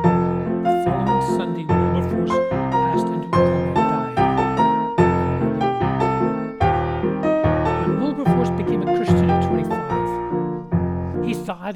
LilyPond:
<<
  \new Staff \with { instrumentName = "Grand piano" } { \time 2/4 \key f \major \tempo 4 = 73 <a' a''>8. <f' f''>8 <bes' bes''>8. | <a' a''>8. <c'' c'''>8 <bes' bes''>8. | <c'' c'''>8 <a' a''>8 <g' g''>16 <a' a''>16 <bes' bes''>8 | <a' a''>8. <g' g''>8 <a' a''>8. |
\key bes \major <g' g''>8. <ees' ees''>8 <a' a''>8. | <g' g''>8. <f' f''>8 <g' g''>8 <a' a''>16 | <bes' bes''>2 | }
  \new Staff \with { instrumentName = "Grand piano" } { \clef bass \time 2/4 \key f \major <f,, f,>8 <f a c'>8 <c, c>8 <f a c'>8 | <f,, f,>8 <f a c'>8 <c, c>8 <f a c'>8 | <f,, f,>8 <ees a c'>8 <c, c>8 <ees a c'>8 | <f,, f,>8 <ees a c'>8 <c, c>8 <ees a c'>8 |
\key bes \major <ees,, ees,>8 <ees g c'>8 <ees,, ees,>8 <ees g c'>8 | <f,, f,>8 <d f bes>8 <f,, f,>8 <ees f a>8 | <bes,, bes,>8 <d f bes>8 <f,, f,>8 <d f bes>8 | }
>>